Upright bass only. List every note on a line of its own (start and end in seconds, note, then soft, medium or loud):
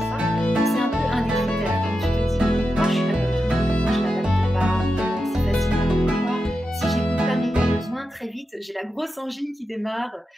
0.00 0.55 A1 medium
0.93 1.65 E1 medium
2.04 2.76 E1 loud
3.14 3.86 B1 medium
4.24 4.97 F#1 medium
5.35 6.07 E1 medium
6.45 7.17 E2 medium
7.55 7.73 E2 medium